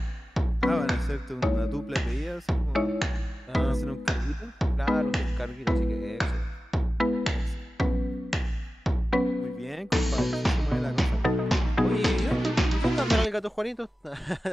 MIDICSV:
0, 0, Header, 1, 6, 480
1, 0, Start_track
1, 0, Tempo, 530973
1, 1289, Time_signature, 4, 2, 24, 8
1, 11987, End_track
2, 0, Start_track
2, 0, Title_t, "Synth pluck"
2, 0, Program_c, 0, 84
2, 567, Note_on_c, 0, 54, 91
2, 568, Note_on_c, 0, 59, 83
2, 569, Note_on_c, 0, 61, 79
2, 570, Note_on_c, 0, 71, 98
2, 956, Note_off_c, 0, 54, 0
2, 957, Note_off_c, 0, 59, 0
2, 957, Note_off_c, 0, 61, 0
2, 958, Note_off_c, 0, 71, 0
2, 1287, Note_on_c, 0, 56, 88
2, 1288, Note_on_c, 0, 63, 85
2, 1290, Note_on_c, 0, 64, 81
2, 1291, Note_on_c, 0, 73, 98
2, 1800, Note_off_c, 0, 56, 0
2, 1800, Note_off_c, 0, 63, 0
2, 1801, Note_off_c, 0, 64, 0
2, 1802, Note_off_c, 0, 73, 0
2, 2486, Note_on_c, 0, 56, 83
2, 2489, Note_on_c, 0, 63, 82
2, 2490, Note_on_c, 0, 64, 78
2, 2492, Note_on_c, 0, 73, 95
2, 2876, Note_off_c, 0, 56, 0
2, 2877, Note_off_c, 0, 63, 0
2, 2878, Note_off_c, 0, 64, 0
2, 2879, Note_off_c, 0, 73, 0
2, 3207, Note_on_c, 0, 56, 93
2, 3209, Note_on_c, 0, 59, 81
2, 3210, Note_on_c, 0, 63, 81
2, 3212, Note_on_c, 0, 71, 101
2, 3720, Note_off_c, 0, 56, 0
2, 3721, Note_off_c, 0, 59, 0
2, 3721, Note_off_c, 0, 63, 0
2, 3722, Note_off_c, 0, 71, 0
2, 4406, Note_on_c, 0, 56, 88
2, 4407, Note_on_c, 0, 59, 81
2, 4409, Note_on_c, 0, 63, 80
2, 4410, Note_on_c, 0, 71, 95
2, 4796, Note_off_c, 0, 56, 0
2, 4796, Note_off_c, 0, 59, 0
2, 4797, Note_off_c, 0, 63, 0
2, 4798, Note_off_c, 0, 71, 0
2, 5126, Note_on_c, 0, 56, 90
2, 5127, Note_on_c, 0, 59, 80
2, 5130, Note_on_c, 0, 64, 84
2, 5130, Note_on_c, 0, 71, 99
2, 5639, Note_off_c, 0, 56, 0
2, 5640, Note_off_c, 0, 59, 0
2, 5641, Note_off_c, 0, 64, 0
2, 5641, Note_off_c, 0, 71, 0
2, 6328, Note_on_c, 0, 56, 87
2, 6329, Note_on_c, 0, 59, 82
2, 6330, Note_on_c, 0, 64, 83
2, 6332, Note_on_c, 0, 71, 99
2, 6717, Note_off_c, 0, 56, 0
2, 6717, Note_off_c, 0, 59, 0
2, 6718, Note_off_c, 0, 64, 0
2, 6719, Note_off_c, 0, 71, 0
2, 7048, Note_on_c, 0, 54, 87
2, 7049, Note_on_c, 0, 59, 79
2, 7051, Note_on_c, 0, 61, 83
2, 7053, Note_on_c, 0, 71, 100
2, 7560, Note_off_c, 0, 54, 0
2, 7561, Note_off_c, 0, 59, 0
2, 7561, Note_off_c, 0, 61, 0
2, 7563, Note_off_c, 0, 71, 0
2, 8249, Note_on_c, 0, 54, 84
2, 8251, Note_on_c, 0, 59, 79
2, 8251, Note_on_c, 0, 61, 78
2, 8255, Note_on_c, 0, 71, 95
2, 8637, Note_off_c, 0, 54, 0
2, 8638, Note_off_c, 0, 59, 0
2, 8638, Note_off_c, 0, 61, 0
2, 8640, Note_off_c, 0, 71, 0
2, 8968, Note_on_c, 0, 54, 88
2, 8970, Note_on_c, 0, 59, 77
2, 8970, Note_on_c, 0, 63, 77
2, 8973, Note_on_c, 0, 69, 96
2, 9480, Note_off_c, 0, 54, 0
2, 9481, Note_off_c, 0, 59, 0
2, 9481, Note_off_c, 0, 63, 0
2, 9483, Note_off_c, 0, 69, 0
2, 10164, Note_on_c, 0, 54, 81
2, 10167, Note_on_c, 0, 59, 74
2, 10168, Note_on_c, 0, 63, 74
2, 10171, Note_on_c, 0, 69, 87
2, 10422, Note_off_c, 0, 54, 0
2, 10424, Note_off_c, 0, 59, 0
2, 10424, Note_off_c, 0, 63, 0
2, 10426, Note_off_c, 0, 69, 0
2, 10644, Note_on_c, 0, 54, 87
2, 10646, Note_on_c, 0, 59, 77
2, 10648, Note_on_c, 0, 63, 78
2, 10650, Note_on_c, 0, 68, 92
2, 10781, Note_off_c, 0, 54, 0
2, 10782, Note_off_c, 0, 59, 0
2, 10783, Note_off_c, 0, 63, 0
2, 10783, Note_off_c, 0, 68, 0
2, 10886, Note_on_c, 0, 54, 83
2, 10888, Note_on_c, 0, 59, 79
2, 10889, Note_on_c, 0, 63, 78
2, 10891, Note_on_c, 0, 69, 95
2, 11399, Note_off_c, 0, 54, 0
2, 11400, Note_off_c, 0, 59, 0
2, 11401, Note_off_c, 0, 63, 0
2, 11402, Note_off_c, 0, 69, 0
2, 11987, End_track
3, 0, Start_track
3, 0, Title_t, "Synth arpeggio sound"
3, 0, Program_c, 1, 84
3, 8968, Note_on_c, 1, 54, 88
3, 9054, Note_off_c, 1, 54, 0
3, 9097, Note_on_c, 1, 57, 73
3, 9172, Note_off_c, 1, 57, 0
3, 9210, Note_on_c, 1, 59, 79
3, 9294, Note_off_c, 1, 59, 0
3, 9337, Note_on_c, 1, 63, 91
3, 9412, Note_off_c, 1, 63, 0
3, 9450, Note_on_c, 1, 66, 84
3, 9534, Note_off_c, 1, 66, 0
3, 9577, Note_on_c, 1, 63, 74
3, 9652, Note_off_c, 1, 63, 0
3, 9688, Note_on_c, 1, 59, 92
3, 9773, Note_off_c, 1, 59, 0
3, 9817, Note_on_c, 1, 57, 76
3, 9892, Note_off_c, 1, 57, 0
3, 9930, Note_on_c, 1, 54, 72
3, 10015, Note_off_c, 1, 54, 0
3, 10058, Note_on_c, 1, 57, 83
3, 10133, Note_off_c, 1, 57, 0
3, 10169, Note_on_c, 1, 59, 74
3, 10254, Note_off_c, 1, 59, 0
3, 10296, Note_on_c, 1, 63, 78
3, 10371, Note_off_c, 1, 63, 0
3, 10409, Note_on_c, 1, 66, 98
3, 10494, Note_off_c, 1, 66, 0
3, 10536, Note_on_c, 1, 63, 81
3, 10611, Note_off_c, 1, 63, 0
3, 10774, Note_on_c, 1, 57, 93
3, 10850, Note_off_c, 1, 57, 0
3, 10887, Note_on_c, 1, 54, 90
3, 10972, Note_off_c, 1, 54, 0
3, 11014, Note_on_c, 1, 57, 75
3, 11090, Note_off_c, 1, 57, 0
3, 11127, Note_on_c, 1, 59, 81
3, 11213, Note_off_c, 1, 59, 0
3, 11254, Note_on_c, 1, 63, 99
3, 11330, Note_off_c, 1, 63, 0
3, 11368, Note_on_c, 1, 66, 87
3, 11453, Note_off_c, 1, 66, 0
3, 11495, Note_on_c, 1, 63, 77
3, 11570, Note_off_c, 1, 63, 0
3, 11608, Note_on_c, 1, 59, 93
3, 11693, Note_off_c, 1, 59, 0
3, 11733, Note_on_c, 1, 57, 79
3, 11809, Note_off_c, 1, 57, 0
3, 11846, Note_on_c, 1, 54, 72
3, 11932, Note_off_c, 1, 54, 0
3, 11987, End_track
4, 0, Start_track
4, 0, Title_t, "Cello"
4, 0, Program_c, 2, 42
4, 9209, Note_on_c, 2, 47, 83
4, 9535, Note_off_c, 2, 47, 0
4, 9688, Note_on_c, 2, 47, 82
4, 10014, Note_off_c, 2, 47, 0
4, 10168, Note_on_c, 2, 47, 88
4, 10494, Note_off_c, 2, 47, 0
4, 10648, Note_on_c, 2, 47, 81
4, 10974, Note_off_c, 2, 47, 0
4, 11128, Note_on_c, 2, 47, 88
4, 11454, Note_off_c, 2, 47, 0
4, 11609, Note_on_c, 2, 47, 85
4, 11934, Note_off_c, 2, 47, 0
4, 11987, End_track
5, 0, Start_track
5, 0, Title_t, "Riser"
5, 0, Program_c, 3, 103
5, 8967, Note_on_c, 3, 60, 83
5, 11987, Note_off_c, 3, 60, 0
5, 11987, End_track
6, 0, Start_track
6, 0, Title_t, "Drums"
6, 329, Note_on_c, 9, 36, 109
6, 419, Note_off_c, 9, 36, 0
6, 806, Note_on_c, 9, 26, 102
6, 807, Note_on_c, 9, 36, 113
6, 896, Note_off_c, 9, 26, 0
6, 897, Note_off_c, 9, 36, 0
6, 1288, Note_on_c, 9, 36, 106
6, 1379, Note_off_c, 9, 36, 0
6, 1769, Note_on_c, 9, 26, 107
6, 1770, Note_on_c, 9, 36, 112
6, 1859, Note_off_c, 9, 26, 0
6, 1860, Note_off_c, 9, 36, 0
6, 2248, Note_on_c, 9, 36, 110
6, 2339, Note_off_c, 9, 36, 0
6, 2726, Note_on_c, 9, 26, 105
6, 2726, Note_on_c, 9, 36, 111
6, 2816, Note_off_c, 9, 36, 0
6, 2817, Note_off_c, 9, 26, 0
6, 3208, Note_on_c, 9, 36, 105
6, 3298, Note_off_c, 9, 36, 0
6, 3686, Note_on_c, 9, 26, 104
6, 3689, Note_on_c, 9, 36, 110
6, 3777, Note_off_c, 9, 26, 0
6, 3779, Note_off_c, 9, 36, 0
6, 4168, Note_on_c, 9, 36, 111
6, 4258, Note_off_c, 9, 36, 0
6, 4646, Note_on_c, 9, 36, 119
6, 4647, Note_on_c, 9, 26, 107
6, 4737, Note_off_c, 9, 26, 0
6, 4737, Note_off_c, 9, 36, 0
6, 5129, Note_on_c, 9, 36, 105
6, 5219, Note_off_c, 9, 36, 0
6, 5608, Note_on_c, 9, 26, 102
6, 5609, Note_on_c, 9, 36, 111
6, 5699, Note_off_c, 9, 26, 0
6, 5700, Note_off_c, 9, 36, 0
6, 6088, Note_on_c, 9, 36, 104
6, 6178, Note_off_c, 9, 36, 0
6, 6566, Note_on_c, 9, 36, 117
6, 6567, Note_on_c, 9, 26, 104
6, 6657, Note_off_c, 9, 26, 0
6, 6657, Note_off_c, 9, 36, 0
6, 7049, Note_on_c, 9, 36, 101
6, 7140, Note_off_c, 9, 36, 0
6, 7530, Note_on_c, 9, 26, 104
6, 7531, Note_on_c, 9, 36, 113
6, 7620, Note_off_c, 9, 26, 0
6, 7621, Note_off_c, 9, 36, 0
6, 8010, Note_on_c, 9, 36, 108
6, 8100, Note_off_c, 9, 36, 0
6, 8969, Note_on_c, 9, 36, 102
6, 8969, Note_on_c, 9, 38, 50
6, 8969, Note_on_c, 9, 49, 87
6, 9059, Note_off_c, 9, 36, 0
6, 9059, Note_off_c, 9, 38, 0
6, 9059, Note_off_c, 9, 49, 0
6, 9448, Note_on_c, 9, 38, 54
6, 9449, Note_on_c, 9, 36, 113
6, 9538, Note_off_c, 9, 38, 0
6, 9540, Note_off_c, 9, 36, 0
6, 9928, Note_on_c, 9, 36, 109
6, 9928, Note_on_c, 9, 38, 60
6, 10018, Note_off_c, 9, 36, 0
6, 10019, Note_off_c, 9, 38, 0
6, 10406, Note_on_c, 9, 36, 122
6, 10408, Note_on_c, 9, 38, 67
6, 10496, Note_off_c, 9, 36, 0
6, 10498, Note_off_c, 9, 38, 0
6, 10887, Note_on_c, 9, 36, 104
6, 10888, Note_on_c, 9, 38, 68
6, 10888, Note_on_c, 9, 42, 77
6, 10978, Note_off_c, 9, 36, 0
6, 10978, Note_off_c, 9, 38, 0
6, 10978, Note_off_c, 9, 42, 0
6, 11015, Note_on_c, 9, 42, 58
6, 11105, Note_off_c, 9, 42, 0
6, 11252, Note_on_c, 9, 42, 54
6, 11343, Note_off_c, 9, 42, 0
6, 11367, Note_on_c, 9, 38, 71
6, 11368, Note_on_c, 9, 36, 118
6, 11368, Note_on_c, 9, 42, 67
6, 11457, Note_off_c, 9, 38, 0
6, 11458, Note_off_c, 9, 42, 0
6, 11459, Note_off_c, 9, 36, 0
6, 11493, Note_on_c, 9, 42, 52
6, 11584, Note_off_c, 9, 42, 0
6, 11735, Note_on_c, 9, 42, 50
6, 11825, Note_off_c, 9, 42, 0
6, 11843, Note_on_c, 9, 42, 84
6, 11846, Note_on_c, 9, 38, 73
6, 11847, Note_on_c, 9, 36, 113
6, 11934, Note_off_c, 9, 42, 0
6, 11936, Note_off_c, 9, 38, 0
6, 11937, Note_off_c, 9, 36, 0
6, 11987, End_track
0, 0, End_of_file